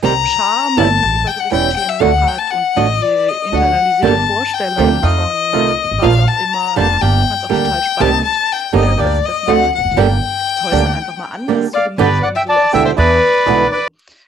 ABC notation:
X:1
M:4/4
L:1/16
Q:1/4=121
K:Gm
V:1 name="Violin"
b6 a4 g ^f g2 g =e | ^f2 g a f2 e2 d2 e2 f4 | a4 g4 e8 | f2 a2 b2 a2 g4 g4 |
a2 a2 g2 e2 d2 e2 ^f2 f2 | g12 z2 d2 | [K:G] B2 d e d2 e c B6 B2 |]
V:2 name="Bandoneon"
z16 | z16 | z16 | z16 |
z16 | z12 z2 [df]2 | [K:G] [Bd]2 [df] [eg] [da]2 [eg] [ce] [Bd]6 [Bd]2 |]
V:3 name="Bandoneon"
z16 | z16 | [B,DG]2 z4 [B,DG]2 [A,EF]2 z2 [A,EF]2 z2 | [B,DF]2 z4 [B,DF]2 [B,DG]2 z2 [B,DG]2 z2 |
[CEG]2 z4 [CEG]2 [B,DG]2 z2 [CD^F]2 z2 | [B,DG]2 z4 [B,DG]2 z4 [B,DG]2 z2 | [K:G] [B,DG]2 z4 [B,DG]2 [DE^G]2 z2 [DEG]2 z2 |]
V:4 name="Nylon-string guitar"
[C,E,G,CG]2 z4 [=E,G,^C=E]2 z4 [E,G,CE]2 z2 | [D,A,D^F]2 z4 [D,A,DF]2 z4 [D,A,DF]2 z2 | [D,G,B,DG]2 z4 [C,E,A,CF]2 z4 [C,E,A,CF]2 z2 | [F,B,DF]2 z4 [D,G,B,DG]2 z4 [D,G,B,DG]2 z2 |
[C,E,G,CG]2 z4 [D,B,DG]2 z4 [D,A,C^F]2 z2 | [D,G,B,DG]2 z4 [D,G,B,DG]2 z4 [D,G,B,DG]2 z2 | [K:G] [B,,D,G,B,G]2 z4 [B,,D,_A,B,E]2 z4 [B,,D,^G,B,E]2 z2 |]
V:5 name="Upright bass" clef=bass
C,,3/2 z4 z/2 G,,,3/2 z/2 A,,,3/2 z2 z/2 =E,,,3/2 z2 z/2 | D,,3/2 z4 z/2 A,,,3/2 z4 z/2 D,,3/2 z2 z/2 | G,,,3/2 z4 z/2 D,,3/2 z/2 F,,3/2 z2 z/2 C,,3/2 z G,,,/2 _A,,,/2 =A,,,/2 | B,,,3/2 z4 z/2 F,,,3/2 z/2 G,,,3/2 z2 z/2 D,,3/2 z2 z/2 |
C,,3/2 z4 z/2 G,,,3/2 z/2 D,,3/2 z2 z/2 D,,3/2 z =E,,,/2 F,,,/2 ^F,,,/2 | G,,,3/2 z4 z/2 D,,3/2 z8 z/2 | [K:G] G,,,3/2 z4 z/2 D,,3/2 z/2 E,,3/2 z2 z/2 B,,,3/2 z2 z/2 |]